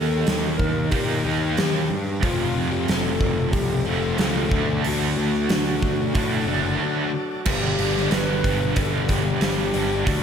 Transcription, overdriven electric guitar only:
0.00 0.89 D#3 medium
0.00 0.90 A#3 medium
0.00 0.91 D#4 medium
0.91 1.22 D#3 medium
0.91 1.23 A#3 medium
0.91 1.23 D#4 medium
1.24 1.89 D#3 medium
1.24 1.88 A#3 medium
1.24 1.88 D#4 medium
2.20 3.83 F2 medium
2.20 3.84 C3 loud
2.20 3.84 F3 loud
3.85 4.16 F2 medium
3.85 4.17 C3 medium
3.85 4.16 F3 medium
4.17 4.49 F2 medium
4.17 4.49 C3 medium
4.17 4.50 F3 medium
4.50 6.12 D3 medium
4.50 6.13 A3 medium
4.50 6.14 D4 loud
6.14 6.45 D3 medium
6.14 6.46 A3 medium
6.14 6.46 D4 medium
6.47 7.12 D3 medium
6.47 7.11 A3 medium
6.47 7.11 D4 medium
7.46 8.10 G2 medium
7.46 8.11 D3 loud
7.46 8.11 G3 loud
8.11 8.42 G2 medium
8.11 8.42 D3 medium
8.11 8.42 G3 medium
8.43 8.74 G2 medium
8.43 8.75 D3 medium
8.43 8.75 G3 loud
8.75 9.40 G2 medium
8.75 9.40 D3 loud
8.75 9.41 G3 loud
9.41 9.72 G2 medium
9.41 9.73 D3 medium
9.41 9.73 G3 medium
9.73 10.04 G2 medium
9.73 10.04 D3 medium
9.73 10.05 G3 loud
10.05 10.22 D3 medium
10.05 10.22 A3 medium
10.05 10.22 D4 medium

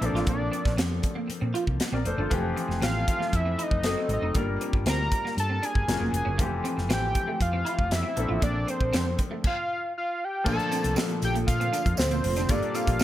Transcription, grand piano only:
0.01 2.01 F3 medium
0.01 2.02 A#3 medium
0.01 2.02 C4 soft
0.01 2.02 D4 soft
0.01 1.77 A4 medium
1.94 2.06 A#4 soft
1.94 2.05 D5 medium
2.06 2.18 A4 medium
2.06 2.18 C5 medium
2.19 2.43 F4 medium
2.19 2.43 A4 medium
2.30 3.81 E3 medium
2.30 3.80 F3 medium
2.30 3.81 A3 medium
2.30 3.81 C4 medium
2.30 3.82 G4 medium
3.84 4.35 F#3 medium
3.84 4.35 A3 medium
3.84 4.35 C4 medium
3.84 4.35 D#4 soft
3.84 4.36 A4 medium
4.35 5.85 G3 medium
4.35 5.85 A#3 medium
4.35 5.85 D4 medium
4.35 5.85 F4 medium
4.35 5.86 A#4 medium
5.88 6.39 F#3 medium
5.88 6.39 A#3 soft
5.88 6.39 C#4 soft
5.88 6.39 F4 soft
5.88 6.39 G#4 medium
6.39 8.14 E3 medium
6.39 8.13 F3 medium
6.39 8.14 A3 medium
6.39 8.14 C4 medium
6.39 8.15 G4 medium
8.16 9.41 F3 medium
8.16 9.42 A#3 soft
8.16 9.42 C4 soft
8.16 9.42 D4 soft
8.16 9.43 A4 medium
10.44 12.45 F3 medium
10.44 12.45 A3 medium
10.44 12.45 A#3 medium
10.44 12.46 D4 medium
10.44 10.53 G#4 medium
10.53 12.49 A4 medium
12.49 13.03 G3 medium
12.49 13.03 A#3 medium
12.49 13.03 D4 medium
12.49 13.03 F4 medium
12.49 13.03 A4 medium

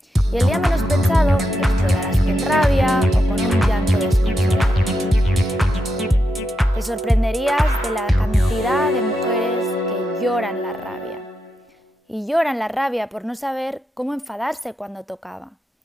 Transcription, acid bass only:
0.15 0.20 F#2 loud
0.40 0.48 F#2 medium
0.54 0.57 F#3 medium
0.79 0.85 A3 medium
0.90 1.01 F#2 medium
1.03 1.07 F#2 medium
1.28 1.34 F#2 loud
1.39 1.44 F#3 medium
1.64 1.72 A3 medium
1.78 1.87 F#2 medium
1.89 1.94 F#2 loud
2.14 2.21 F#2 loud
2.27 2.31 F#3 medium
2.52 2.58 A3 medium
2.63 2.75 F#2 medium
2.77 2.81 F#2 loud
3.02 3.08 F#2 medium
3.13 3.17 F#3 medium
3.38 3.45 A3 medium
3.51 3.61 F#2 medium
3.63 3.67 F#2 loud
3.87 3.95 F#2 loud
4.01 4.05 F#3 medium
4.26 4.32 A3 medium
4.37 4.48 F#2 medium
4.50 4.54 F#2 medium
4.75 4.81 F#2 loud
4.87 4.91 F#3 medium
5.11 5.19 A3 medium
5.25 5.34 F#2 medium
5.36 5.41 F#2 loud
5.61 5.68 F#2 loud
5.74 5.78 F#3 medium
5.99 6.05 A3 medium
8.09 8.24 F#2 medium
8.34 8.48 F#2 medium

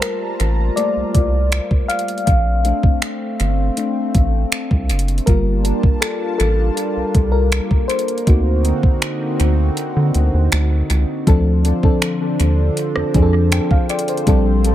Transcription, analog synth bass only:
0.40 0.70 A1 medium
0.97 1.04 C2 soft
1.15 1.60 C2 medium
2.27 2.72 A#1 loud
2.84 2.91 G1 medium
3.40 3.70 G1 medium
4.15 4.45 A1 medium
4.71 4.92 C2 medium
4.90 5.20 F#1 medium
5.28 5.73 G1 medium
5.84 5.91 A1 medium
6.40 6.70 A1 medium
6.97 7.04 C2 soft
7.15 7.60 C2 loud
8.27 8.72 D2 loud
8.84 8.91 D2 soft
9.40 9.70 D2 medium
9.96 10.11 D3 loud
10.15 10.30 D2 medium
10.34 10.49 D#2 medium
10.53 10.83 D2 medium
10.90 11.05 C#2 medium
11.27 11.72 D2 loud
11.84 11.91 D#2 soft
12.40 12.70 D#2 medium
12.96 13.04 F2 soft
13.15 13.60 F2 medium
14.27 14.72 A#1 loud

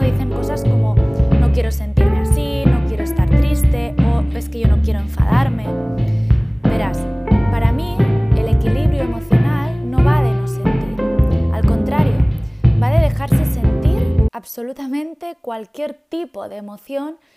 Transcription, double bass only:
0.00 0.49 G1 medium
0.52 0.61 A1 soft
0.64 1.28 A1 medium
1.30 1.94 C#2 medium
1.97 2.49 D2 loud
2.52 2.61 C2 soft
2.64 3.16 C2 medium
3.19 3.28 C2 soft
3.31 3.94 C2 medium
3.98 4.61 C#2 medium
4.64 5.16 D2 loud
5.19 5.28 A#1 soft
5.31 5.83 A#1 medium
5.86 5.95 A1 soft
5.98 6.61 A1 medium
6.64 7.28 F#1 medium
7.31 7.94 G1 loud
7.98 8.61 A1 medium
8.65 9.28 G1 medium
9.31 9.94 A#1 medium
9.98 10.61 B1 loud
10.64 11.28 F1 medium
11.30 11.94 E2 loud
11.97 12.61 G#1 medium
12.64 13.28 A1 loud
13.31 13.94 C2 medium
13.97 14.28 E2 medium

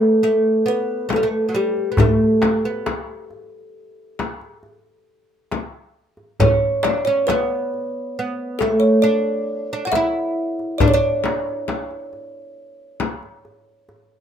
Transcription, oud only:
0.00 0.22 A3 medium
0.23 0.65 A3 medium
0.66 1.08 B3 medium
1.09 1.16 A3 medium
1.16 1.23 G3 medium
1.23 1.54 A3 medium
1.49 1.55 F#3 soft
1.55 1.91 G3 medium
1.92 1.99 B3 medium
2.00 2.65 A3 medium
2.65 2.86 B3 medium
6.40 6.84 C#4 medium
6.84 7.07 D4 medium
7.07 7.29 C#4 medium
7.30 8.18 B3 medium
8.19 8.61 B3 medium
8.62 9.07 A3 medium
9.04 9.72 D4 medium
9.73 9.86 D4 medium
9.87 9.93 F#4 medium
9.95 10.81 E4 medium
10.81 10.93 D4 medium
10.94 14.21 D4 medium

